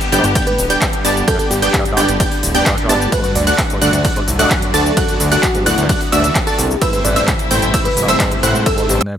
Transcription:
Already playing: D3 G3 B3 G4
0.01 closed hi-hat, shaker
0.12 G1 B3 D4 G4 D5 G5 G6, open hi-hat, shaker
0.24 G1, closed hi-hat, shaker
0.35 B3 D4 G4 D5 G5 G6, kick, closed hi-hat, ride, shaker
0.47 B4, closed hi-hat
0.58 D1, open hi-hat, shaker
0.70 B3 D4 G4 D5 G5 G6, closed hi-hat, shaker
0.81 kick, clap, closed hi-hat, ride, shaker
0.93 closed hi-hat
1.04 G1 B3 D4 G4 D5 A5 A6, open hi-hat, shaker
1.17 shaker
1.28 B3 D4 G4 A4 D5 G5 G6, kick, closed hi-hat, ride, shaker
1.39 A4, closed hi-hat, shaker
1.51 G1 G4, open hi-hat, shaker
1.62 B3 D4 G4 D5 G5 G6, closed hi-hat, shaker
1.74 kick, clap, closed hi-hat, ride, shaker
1.85 closed hi-hat, shaker
1.97 G1 B3 D4 G4 D5 G5 G6, open hi-hat, shaker
2.08 G1, closed hi-hat, shaker
2.20 B3 D4 G4 D5 G5 G6, kick, closed hi-hat, ride, shaker
2.31 open hi-hat
2.43 D1, open hi-hat, shaker
2.55 B3 D4 G4 D5 G5 G6, closed hi-hat, shaker
2.66 kick, clap, closed hi-hat, ride, shaker
2.78 closed hi-hat
2.89 G1 B3 D4 G4 D5 A5 A6, open hi-hat, shaker
3.02 shaker
3.12 F#3 A3 D4 F#4 B4 D5 F#5 F#6, kick, closed hi-hat, ride, shaker
3.24 B4, closed hi-hat, shaker
3.35 D2 D5, open hi-hat, shaker
3.47 A3 D4 F#4 D5 F#5 F#6, closed hi-hat, shaker
3.58 kick, clap, closed hi-hat, ride, shaker
3.70 closed hi-hat, shaker
3.81 D2 A3 D4 F#4 D5 F#5 F#6, open hi-hat, shaker
3.93 D2 D5, closed hi-hat, shaker
4.05 A3 D4 F#4 D5 F#5 F#6, kick, closed hi-hat, ride, shaker
4.16 closed hi-hat
4.28 C2, open hi-hat, shaker
4.39 A3 D4 F#4 D5 F#5 F#6, closed hi-hat, shaker
4.51 kick, clap, closed hi-hat, ride, shaker
4.62 closed hi-hat
4.74 D2 A3 D4 F#4 A4 D5 A5 A6, open hi-hat, shaker
4.86 shaker
4.97 A3 B3 D4 F#4 D5 F#5 F#6, kick, closed hi-hat, ride, shaker
5.08 closed hi-hat, shaker
5.20 D2, open hi-hat, shaker
5.32 A3 D4 F#4 D5 F#5 F#6, closed hi-hat, shaker
5.43 F#4, kick, clap, closed hi-hat, ride, shaker
5.55 closed hi-hat, shaker
5.66 D2 A3 D4 E4 F#4 D5 F#5 F#6, open hi-hat, shaker
5.78 D2, closed hi-hat, shaker
5.89 A3 D4 F#4 D5 F#5 F#6, kick, closed hi-hat, ride, shaker
6.01 open hi-hat
6.12 D2 A3 D4 F#4 D5 E5 E6, open hi-hat, shaker
6.24 closed hi-hat, shaker
6.35 kick, clap, closed hi-hat, ride, shaker
6.47 A3 D4 F#4 A4 D5 A5 A6, closed hi-hat, shaker
6.58 C2, open hi-hat, shaker
6.71 shaker
6.81 C3 E3 A3 C4 E4 B4 C5 E5 E6, kick, closed hi-hat, ride, shaker
6.93 B4, closed hi-hat, shaker
7.05 A1 D5, open hi-hat, shaker
7.16 A3 C4 E4 C5 D5 E5 E6, closed hi-hat, shaker
7.28 kick, clap, closed hi-hat, ride, shaker
7.39 closed hi-hat, shaker
7.51 A1 A3 C4 E4 C5 G5 G6, open hi-hat, shaker
7.62 A1, closed hi-hat, shaker
7.74 A3 C4 E4 C5 E5 E6, kick, closed hi-hat, ride, shaker
7.85 B4, closed hi-hat
7.97 G1, open hi-hat, shaker
8.08 A3 C4 E4 C5 E5 E6, closed hi-hat, shaker
8.20 kick, clap, closed hi-hat, ride, shaker
8.32 closed hi-hat
8.43 A1 A3 C4 E4 C5 F#5 F#6, open hi-hat, shaker
8.55 shaker
8.66 A3 D4 E4 A4 E5 E6, kick, closed hi-hat, ride, shaker
8.78 A4, closed hi-hat, shaker
8.89 A1 G4, open hi-hat, shaker

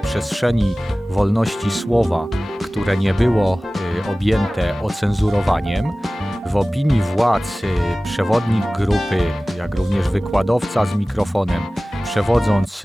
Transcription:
Already playing: F3 A#3 C4 A4
0.03 D2 A#3 F4 A4 C5 C#5, kick, closed hi-hat
0.32 D5, snare, clap, closed hi-hat, muted conga
0.49 G1, muted conga, high conga
0.60 G1 C5, kick, open hi-hat, low conga
0.77 F1 A#3 F4 A4 C5
0.89 G1 A#4, kick, closed hi-hat, muted conga
1.18 kick, closed hi-hat, high conga
1.34 muted fingered electric bass stroke, high conga
1.46 A#3 F4 G4 A4 C5, muted fingered electric bass stroke, snare, clap, closed hi-hat, muted conga
1.62 G2 A#3 F4 A4 D5, muted conga
1.75 F3 A3 A#3 C4 F4, closed hi-hat, high conga, low conga
1.91 C2 G4
2.03 F2 G4, closed hi-hat, muted conga, high conga, low conga
2.20 muted conga
2.32 G2 A#3 F4 A4 C5, kick, closed hi-hat
2.49 G4
2.61 muted fingered electric bass stroke, snare, clap, closed hi-hat, muted conga
2.77 G1 A#3 F4 A4 C5, muted conga, high conga
2.89 open hi-hat, low conga
3.05 F1 A#3 F4 A4 C5, closed hi-hat
3.18 G1 F3 A3 A#3 C4 D4 F4 A#4, kick, closed hi-hat, muted conga
3.47 closed hi-hat, high conga
3.63 F4 A4 C5, high conga
3.75 A#3 F4 A4 D5, muted fingered electric bass stroke, snare, clap, closed hi-hat, muted conga
3.91 G2 A#3 F4 A4 C5, muted conga
4.04 C4 D4 G4, closed hi-hat, high conga, low conga
4.20 A#1, closed hi-hat
4.32 C4 D4 F4 A#4, kick, closed hi-hat, muted conga, high conga, low conga
4.49 C5, muted conga
4.61 D2 A#3 F4 A4 C5, kick, closed hi-hat
4.71 D5
4.90 G5, snare, clap, closed hi-hat, muted conga
5.06 G1, muted conga, high conga
5.18 G1, kick, open hi-hat, low conga
5.28 F5
5.34 F1 A#3 F4 A4 C5, closed hi-hat
5.46 G1 F3 A#3 C4 A4 G5, kick, closed hi-hat, muted conga
5.63 F5, muted conga
5.75 kick, closed hi-hat, high conga
5.85 A#5
5.92 muted fingered electric bass stroke, high conga
6.04 A#3 F4 A4 C5 G5, muted fingered electric bass stroke, snare, clap, closed hi-hat
6.20 G2 A#3 F4 A4 D5
6.32 closed hi-hat, high conga, low conga
6.43 F5
6.49 C2, closed hi-hat
6.61 F2 D5, closed hi-hat, high conga, low conga
6.78 muted conga
6.90 G2 A#3 F4 A4 C5, kick, closed hi-hat
7.01 D5
7.19 A#4, muted fingered electric bass stroke, snare, clap, closed hi-hat
7.34 G1 A#3 F4 A4 C5, muted conga, high conga
7.47 open hi-hat, low conga
7.63 F1 A#3 F4 A4 C5
7.76 G1 D4 F4 A#4, kick, closed hi-hat
7.92 muted conga
8.04 F3 A3 A#3 C4 A#5, closed hi-hat, high conga
8.21 F4 A4 C5, high conga
8.33 A#3 F4 A4 D5 G5, muted fingered electric bass stroke, snare, clap, closed hi-hat, muted conga
8.49 G2 A#3 F4 A4 C5, muted conga
8.62 D4 F4 A#4 F5, closed hi-hat, high conga, low conga
8.78 A#1, closed hi-hat
8.91 C4 D4 G4, kick, closed hi-hat, muted conga, high conga, low conga
9.19 D2 A#3 F4 A4 C5 D5, kick, closed hi-hat
9.48 snare, clap, closed hi-hat, muted conga
9.64 G1, high conga
9.76 G1 C5, kick, open hi-hat, low conga
9.92 F1 A#3 F4 A4 C5, closed hi-hat
10.04 G1 F3 A#3 C4 A4 A#4, kick, closed hi-hat
10.22 A#4, muted conga
10.34 kick, closed hi-hat, high conga
10.50 muted fingered electric bass stroke, high conga
10.62 A#3 F4 A4 C5, muted fingered electric bass stroke, snare, clap, closed hi-hat, muted conga
10.78 G2 A#3 F4 A4 D5, muted conga
10.91 closed hi-hat, high conga, low conga
11.07 C2, closed hi-hat
11.19 F2, closed hi-hat, high conga, low conga
11.35 muted conga
11.48 G2 F3 A3 A#3 C4 F4 A4 C5 A#5, kick, closed hi-hat
11.76 G5, muted fingered electric bass stroke, snare, clap, closed hi-hat, muted conga
11.93 G1 A#3 F4 A4 C5, muted conga, high conga
12.06 F5, open hi-hat, low conga
12.22 F1 A#3 F4 A4 C5, closed hi-hat
12.34 G1 F3 A3 A#3 C4 D4 F4 A#4, kick, closed hi-hat
12.51 muted conga
12.63 high conga

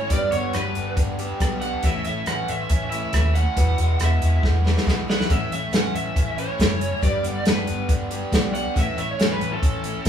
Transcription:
Already playing: G#1 A3 C#4 E4 C#5
0.10 G1 G2 D3 G3 B3 D4 G4 D5, kick, closed hi-hat
0.31 G1 B3 G4 C#5, closed hi-hat
0.35 G3 B3 D4
0.53 G1 G3 B3 D4 G4 B4, cross-stick, closed hi-hat
0.75 G1 B3, closed hi-hat
0.96 G1 D4, kick, closed hi-hat
1.19 G3 B3 D4 G4, closed hi-hat
1.40 B1 G3 B3, kick, cross-stick, closed hi-hat
1.44 D4 G4
1.61 G3 B3 D4 G4 F#5, closed hi-hat
1.83 A1 A2 E3 A3 C#4 E5, kick, closed hi-hat
1.87 E4
2.05 A1 C#4 E4 E5, closed hi-hat
2.09 A3
2.26 A1 E3 A3 C#4 E4 F#5, cross-stick, closed hi-hat
2.48 A1 A3 E5, closed hi-hat
2.69 A1 C#4, kick, closed hi-hat
2.90 C#4 E4 E5, closed hi-hat
2.94 A3
3.13 D#2 E3 A3 C#4 E4, kick, cross-stick, closed hi-hat
3.35 A3 C#4 E4 F#5, closed hi-hat
3.56 E1 E2 B2 E3 G#3 B3 E4, kick, closed hi-hat
3.78 E1 E3 G#3 B3 E4, closed hi-hat
4.00 E1 E3 G#3 B3 E4 E5, cross-stick, closed hi-hat
4.21 E1 G#3, closed hi-hat
4.43 E1 B3, kick, snare
4.65 E3 G#3 B3 E4, snare
4.77 snare
4.86 B1 E3 G#3 B3 E4, kick, snare
5.08 E3 G#3 B3 E4 F#5, snare
5.20 snare
5.29 A1 A2 E3 A3 C#4 E4 E5, kick, closed hi-hat
5.51 A1 A3 C#4 E4 E5, closed hi-hat
5.71 A1 E3 A3 C#4 E4 F#5, snare, closed hi-hat
5.95 A1 A3 E5, closed hi-hat
6.16 A1 C#4, kick, closed hi-hat
6.38 A3 C#4 E4 C#5, closed hi-hat
6.58 F#1 E3 A3 C#4 E4, kick, snare, closed hi-hat
6.79 A3 C#4 E4, closed hi-hat
7.02 G1 G2 D3 G3 B3 D4 G4 D5, kick, closed hi-hat
7.23 G1 G3 B3 D4 G4, closed hi-hat
7.45 G1 G3 B3 D4 G4 B4, snare, closed hi-hat
7.67 G1 B3, closed hi-hat
7.89 G1 D4, kick, closed hi-hat
8.10 G3 B3 D4 G4, closed hi-hat
8.32 B1 G3 B3 D4 G4, kick, snare, closed hi-hat
8.54 G3 B3 D4 G4 F#5, closed hi-hat
8.76 A1 A2 E3 A3 C#4 E4 E5, kick, closed hi-hat
8.97 A1 A3 C#4 E4 E5, closed hi-hat
9.11 C#5
9.19 A1 E3 A3 C#4 E4, snare, closed hi-hat
9.32 B4
9.40 A1 A3, closed hi-hat
9.53 A4
9.62 A1 C#4, kick, closed hi-hat
9.84 A3 C#4 E4, closed hi-hat

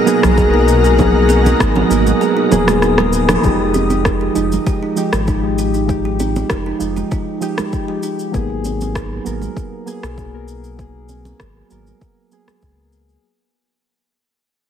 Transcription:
Already playing: B2 F#3 G#3 A#3 B3 F#4 G#4 A#4 D#5 D#6
0.06 F#3 A#3 B3 D#4 G#4, shaker
0.23 B1, cross-stick, low conga, shaker
0.38 G#4, kick, shaker
0.53 F#3 A#3 B3 D#4 A#4
0.68 shaker
0.84 G#4, shaker
0.97 F#3 A#3 B3 D#4, kick, low conga, shaker
1.01 G#4
1.29 G#4, high conga, shaker
1.45 D#4, high conga, shaker
1.60 G#1, kick, cross-stick, shaker
1.76 G#4, high conga, low conga
1.90 G#1 F#3 A#3 B3 D#4 A#4, shaker
2.07 low conga, shaker
2.21 G#4, shaker
2.37 D#4
2.50 D#1 F#3 A#3 B3 G#4 A#4, low conga, shaker
2.66 F#3 A#3 B3, cross-stick, low conga, shaker
2.70 G#4
2.82 D#4, cross-stick, shaker
2.98 G#4, cross-stick, low conga
3.13 shaker
3.29 D#4, cross-stick, low conga, shaker
3.42 F1 F3 G#3 D#4 G4, kick, shaker
3.74 G4, high conga, shaker
3.90 D#4, high conga, shaker
4.05 kick, cross-stick, shaker
4.21 G4
4.34 F1 F3 G#3 D#4, shaker
4.52 low conga, shaker
4.67 G4, kick, shaker
4.83 D#4
4.96 F3 G#3 D#4 G4, shaker
5.13 G#1 G4, cross-stick, shaker
5.27 D#4, kick, shaker
5.42 F3 G#3 D#4
5.58 G4, shaker
5.74 D#4, shaker
5.86 F3 G#3 D#4, kick, shaker
5.90 G4
6.05 G4
6.20 D#4, high conga, shaker
6.36 high conga, shaker
6.50 F1 G4, kick, cross-stick, shaker
6.66 D#4
6.79 F1 F3 G#3 D#4, shaker
6.96 G4, low conga, shaker
7.11 D#4, kick, shaker
7.41 F3 G#3 D#4 G4, shaker
7.58 D#4, cross-stick, low conga, shaker
7.73 kick, shaker
7.88 F3 G#3 D#4 G4
8.03 D#4, shaker
8.19 shaker
8.31 G#1 F#3 A#3 B3, kick, shaker
8.36 G#4
8.65 high conga, shaker
8.81 high conga, shaker
8.95 kick, cross-stick, shaker
9.25 G#1 F#3 A#3 B3 A#4, shaker
9.42 low conga, shaker
9.57 kick, shaker
9.86 F#3 A#3 B3 G#4, shaker
10.03 B1, cross-stick, shaker
10.18 kick, shaker
10.32 F#3 A#3 B3 A#4
10.48 shaker
10.64 shaker
10.76 F#3 A#3 B3, kick, shaker
10.81 G#4
11.09 high conga, shaker
11.25 high conga, shaker
11.40 G#1, kick, cross-stick, shaker
11.70 G#1 F#3 A#3 B3 A#4, shaker
11.87 low conga, shaker
12.01 kick, shaker
12.31 F#3 A#3 B3 G#4, shaker
12.46 F#3 A#3 B3, cross-stick, low conga, shaker
12.51 G#4
12.62 C#2, kick, shaker
12.93 shaker
13.09 shaker

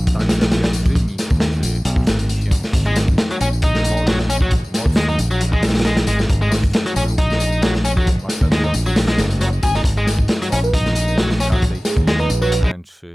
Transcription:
Already playing: A#1
0.07 kick, closed hi-hat, tambourine
0.19 snare, tambourine
0.29 snare, closed hi-hat, tambourine
0.41 snare, closed hi-hat, tambourine
0.51 snare, closed hi-hat, tambourine
0.63 snare, closed hi-hat, tambourine
0.73 closed hi-hat, tambourine
0.86 kick, tambourine
0.95 kick, closed hi-hat, tambourine
1.08 tambourine
1.18 snare, closed hi-hat, tambourine
1.30 D#2, kick, tambourine
1.40 snare, closed hi-hat, tambourine
1.53 tambourine
1.63 A#1, closed hi-hat, tambourine
1.75 tambourine
1.85 B1, closed hi-hat, tambourine
1.96 kick, tambourine
2.07 G#1, snare, closed hi-hat, tambourine
2.19 closed hi-hat, tambourine
2.29 closed hi-hat, tambourine
2.41 tambourine
2.51 kick, closed hi-hat, tambourine
2.63 snare, tambourine
2.73 G#1, kick, closed hi-hat, tambourine
2.86 G#3, tambourine
2.96 snare, closed hi-hat, tambourine
3.08 kick, tambourine
3.18 snare, closed hi-hat, tambourine
3.31 F#3, closed hi-hat, tambourine
3.41 A#1 C#4, closed hi-hat, tambourine
3.53 tambourine
3.62 D#4, kick, closed hi-hat, tambourine
3.75 snare, tambourine
3.84 closed hi-hat, tambourine
3.97 tambourine
4.07 F#3, snare, closed hi-hat, tambourine
4.19 snare, tambourine
4.30 C#4, closed hi-hat, tambourine
4.41 F#3, kick
4.51 kick, closed hi-hat, tambourine
4.64 tambourine
4.74 snare, closed hi-hat, tambourine
4.86 D#2, kick
4.96 G#3, snare, closed hi-hat, tambourine
5.08 D#4, tambourine
5.18 A#1, closed hi-hat, tambourine
5.31 F#3, tambourine
5.41 closed hi-hat, tambourine
5.53 G#3, kick, tambourine
5.63 snare, closed hi-hat, tambourine
5.69 snare, closed hi-hat
5.74 snare, closed hi-hat, tambourine
5.79 snare, closed hi-hat
5.85 G#3, snare, closed hi-hat, tambourine
5.97 snare, closed hi-hat, tambourine
6.07 G#1 G#3, closed hi-hat, tambourine
6.19 snare, tambourine
6.29 G#1, kick, closed hi-hat, tambourine
6.42 G#3, tambourine
6.52 snare, closed hi-hat, tambourine
6.64 kick, tambourine
6.73 snare, closed hi-hat, tambourine
6.86 F#3, closed hi-hat, tambourine
6.96 A#1 C#4, closed hi-hat, tambourine
7.08 tambourine
7.18 D#4, kick, closed hi-hat, tambourine
7.30 snare, tambourine
7.40 closed hi-hat, tambourine
7.52 tambourine
7.62 F#3, snare, closed hi-hat, tambourine
7.74 snare, tambourine
7.85 C#4, closed hi-hat, tambourine
7.97 F#3, kick, tambourine
8.07 kick, closed hi-hat, tambourine
8.19 tambourine
8.29 snare, closed hi-hat, tambourine
8.41 D#2, kick, tambourine
8.52 G#3, snare, closed hi-hat, tambourine
8.63 D#4, tambourine
8.74 A#1, closed hi-hat, tambourine
8.86 F#3, tambourine
8.96 snare, closed hi-hat, tambourine
9.08 G#3, snare, closed hi-hat, tambourine
9.18 F#1, snare, closed hi-hat, tambourine
9.30 closed hi-hat, tambourine
9.41 F#3, closed hi-hat, tambourine
9.53 tambourine
9.63 G#1 G#4, kick, closed hi-hat, tambourine
9.75 D#4, snare, tambourine
9.84 G#1, kick, closed hi-hat, tambourine
9.97 G#3, tambourine
10.07 snare, closed hi-hat, tambourine
10.19 kick
10.28 snare, closed hi-hat, tambourine
10.42 F#3, closed hi-hat, tambourine
10.52 A#1 C#4, closed hi-hat, tambourine
10.64 B4, tambourine
10.73 D#4, kick, closed hi-hat, tambourine
10.86 snare, tambourine
10.95 closed hi-hat, tambourine
11.08 tambourine
11.18 F#3, snare, closed hi-hat, tambourine
11.30 snare, tambourine
11.40 C#4, closed hi-hat, tambourine
11.52 F#3, kick, tambourine
11.62 kick, closed hi-hat, tambourine
11.75 tambourine
11.85 G#4, snare, closed hi-hat, tambourine
11.97 D#2, kick, tambourine
12.07 G#3, snare, closed hi-hat, tambourine
12.19 D#4 B4, tambourine
12.30 A#1, closed hi-hat, tambourine
12.41 F#3 B4, tambourine
12.52 closed hi-hat, tambourine
12.63 G#3, kick, tambourine

